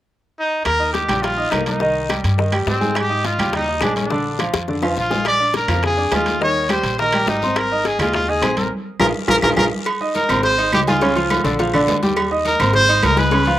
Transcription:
0.39 D#4
0.65 D#2 A#4, high bongo, high conga, high timbale, long guiro, claves
0.80 D#4 D#5 D#6, high conga
0.93 G4, high bongo, high conga, high timbale, low timbale, short guiro
1.08 A#1 G3 G4 G5, high conga, low conga, high timbale, short guiro, claves
1.22 F4, high bongo, high conga, high timbale, long guiro
1.37 D#4 D#5 D#6, high conga
1.51 C2 A#3 D#4 A#4 A#5, high bongo, low bongo, high conga, high timbale, low timbale, short guiro, claves
1.66 D#4, high conga, high timbale, short guiro
1.80 D#3 D#4 D#5, high bongo, high conga, long guiro
1.96 high conga
2.09 G3 G4 G5, high bongo, high conga, high timbale, low timbale, short guiro, claves
2.24 G2, high bongo, high conga, high timbale, short guiro
2.38 D#3 D#4 D#5, high bongo, high conga, long guiro
2.52 G3 G4 G5, high bongo, high conga, high timbale, claves
2.67 G#2 C4, high bongo, low bongo, low timbale, short guiro
2.81 G#3 G#4 G#5, high bongo, high conga, short guiro
2.95 G4, high bongo, high conga, high timbale, long guiro, claves
3.10 D#4 D#5 D#6, high conga
3.24 F4, high bongo, high conga, high timbale, low timbale, short guiro
3.39 D#2 G3 G4 G5, high conga, low conga, high timbale, short guiro, claves
3.53 D#4, high bongo, high conga, low conga, high timbale, long guiro
3.68 D#4 D#5 D#6, high conga
3.81 A#1 G#3 D4 G#4 G#5, high bongo, low bongo, high conga, high timbale, low timbale, short guiro, claves
3.96 D4, high conga, high timbale, short guiro
4.10 D3 D4 D5, high bongo, high conga, long guiro
4.25 high conga
4.39 F3 F4 F5, high bongo, high conga, high timbale, low timbale, short guiro, claves
4.54 F2, high bongo, high conga, high timbale, short guiro
4.68 D3 D4 D5, high bongo, high conga, long guiro
4.82 F3 F4 F5, low bongo, high timbale, claves
4.97 A#1 F4, low bongo, high conga, short guiro
5.10 G#3 G#4 G#5, low bongo, high conga, low timbale, short guiro
5.25 D5, high bongo, high conga, high timbale, long guiro, claves
5.40 D4 D5 D6, high conga
5.54 A#4, high bongo, high conga, high timbale, low timbale, short guiro
5.68 F2 F3 F4 F5, high conga, low conga, high timbale, short guiro, claves
5.83 G#4, high bongo, high conga, low conga, high timbale, long guiro
5.98 D4 D5 D6, high conga
6.12 D#2 G#3 F4 G#4 G#5, high bongo, low bongo, high conga, high timbale, low timbale, short guiro, claves
6.26 high conga, high timbale, short guiro
6.41 D#3 D#4 C#5 D#5, high bongo, high conga, long guiro
6.56 high conga
6.69 G3 G4 C5 G5, high bongo, high conga, high timbale, low timbale, short guiro, claves
6.83 A#1, high bongo, high conga, high timbale, short guiro
6.98 D#3 D#4 A#4 D#5, high bongo, high conga, long guiro
7.13 G3 G4 G5, high bongo, high conga, high timbale, claves
7.27 G#1 D#4, high bongo, low bongo, high conga, low timbale, short guiro
7.42 C4 C5 C6, high bongo, high conga, short guiro
7.56 A#4, high bongo, high conga, high timbale, long guiro, claves
7.72 D#4 D#5 D#6, high conga
7.85 G#4, high bongo, high conga, high timbale, low timbale, short guiro
7.99 D#2 G#3 F4 G#4 G#5, high conga, low conga, high timbale, short guiro, claves
8.13 F4, high bongo, high conga, low conga, high timbale, long guiro
8.28 D#4 G#4 D#5 D#6, high conga
8.42 A#1 C4 C5 C6, high bongo, low bongo, high conga, high timbale, low timbale, short guiro, claves
8.57 A#4, high conga, high timbale, short guiro
8.99 A#1 F4 G#4 A#4, low bongo, high conga, high timbale, long guiro, claves
9.28 A#1 F4 G#4 A#4, low bongo, high conga, high timbale, long guiro, claves
9.42 A#1 F4 G#4 A#4, low bongo, high conga, high timbale, long guiro, claves
9.57 A#1 F4 G#4 A#4, low bongo, high conga, high timbale, long guiro, claves
9.86 cowbell, high conga, low agogo, long guiro, claves
10.01 D#4 D#5 D#6, high conga
10.15 A#4, cowbell, high conga, low timbale, low agogo, short guiro
10.29 G#1 C4 C5 C6, cowbell, high conga, low conga, low agogo, short guiro, claves
10.43 C5, cowbell, high conga, long guiro
10.58 D#4 D#5 D#6, high conga, low agogo
10.73 C#2 G4, cowbell, high conga, low timbale, low agogo, short guiro, claves
10.87 G#3 F4 G#4 G#5, cowbell, high conga, short guiro
11.01 C#3 C#4 C#5, cowbell, high conga, low agogo, long guiro
11.16 F3 F4 F5, high conga, low agogo
11.30 cowbell, high conga, low timbale, low agogo, short guiro, claves
11.44 A#1 D3 D4 D5, cowbell, short guiro
11.59 F3 F4 F5, cowbell, high conga, low agogo, long guiro
11.74 D3 D4 D5, high conga, low agogo, claves
11.87 D#2, cowbell, high conga, low timbale, low agogo, short guiro
12.03 G3 G4 G5, cowbell, high conga, short guiro
12.16 cowbell, high conga, low agogo, long guiro, claves
12.31 D#4 D#5 D#6, high conga
12.45 A#4, cowbell, high conga, low timbale, low agogo, short guiro
12.60 G#1 C4 C5 C6, cowbell, high conga, low conga, low agogo, short guiro, claves
12.73 C5, cowbell, high conga, low conga, long guiro
12.89 D#4 D#5 D#6, high conga, low agogo
13.03 C#2 A#4, cowbell, high conga, low timbale, low agogo, short guiro, claves
13.17 G#3 G#4 B4 G#5, cowbell, high conga, short guiro
13.31 C#3 C#4 C#5, cowbell, high conga, low agogo, long guiro
13.46 F3 F4 F5, high conga, low agogo

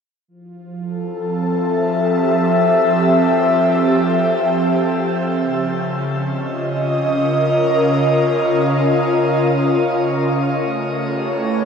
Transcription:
0.28 F3
0.81 A4
1.01 C4
1.51 E5
1.76 G4
5.41 C#3
6.00 C#4
6.22 F4
6.27 D#5
7.06 A#4
10.58 A3
10.90 C#5
11.02 G4
11.24 E4 B4

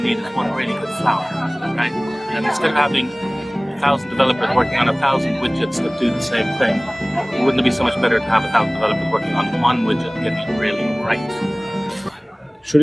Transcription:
Already playing: A#4 A#5
0.02 G1 D3 G3 A#3 D4 A4
0.35 D2 D3 G3 A#3 D4 A4
0.52 C5 C6
0.66 G1 D3 G3 A#3 D4 A4 D5 D6
0.83 E5 E6
0.98 C2 C3 E3 G3 D4 E4
1.30 G1 C3 E3 G3 D4 E4
1.46 F#5 F#6
1.62 C2 C3 E3 G3 D4 E4 G4 G5
1.79 A4 A5
1.93 D2 D3 A3 D4 F#4
2.25 A1 D3 A3 D4 F#4
2.41 C5 C6
2.57 D2 D3 A3 D4 F#4
2.74 E1 A#4 A#5
2.81 F1 F#1
2.89 G1 D3 G3 A#3 D4 G4
3.21 D2 D3 G3 A#3 D4 G4
3.53 G1 D3 G3 A#3 D4 G4
3.84 G1 B2 D3 G3 B3 G4 B4
4.16 D2 B2 D3 G3 B3 G4
4.48 G1 B2 D3 G3 B3 G4 E5
4.80 C2 C3 E3 G3 D4 E4 D5
5.11 G1 C3 E3 G3 D4 E4
5.42 C2 C3 E3 G3 D4 E4 C5
5.74 E2 B2 D3 G3 B3 E4 D5
6.05 B1 B2 D3 G3 B3 E4
6.36 E2 B2 D3 G3 B3 E4 G5
6.68 D2 D3 G3 B3 G4 E5
6.99 D2 D3 G3 B3 G4
7.31 D2 D3 A3 D4 F#4 D5
7.51 E1
7.56 F1
7.60 F#1 G1 D3 G3 D5
7.64 B3 G4
7.95 D2 D3 G3 B3 G4
8.20 A5
8.26 G1 D3 G3 B3 G4 G5
8.57 G1 C3 E3 G3 D4 E4 E5
8.89 G1 C3 E3 G3 D4 E4
9.21 G1 C3 E3 G3 D4 E4 G5
9.52 A1 E3 B3 C4 E4 B4
9.83 E1 E3 B3 C4 E4
10.15 A1 E3 B3 C4 E4 E5
10.47 D2 D3 A3 B3 F#4 D5
10.78 A1 D3 A3 B3 F#4
11.09 D2 D3 A3 B3 F#4 A4
11.29 A#4
11.41 G1 D3 G3 A#3 D4 G4
11.72 D2 D3 G3 A#3 D4 G4
11.91 C5
12.04 G1 D3 G3 A#3 D4 G4

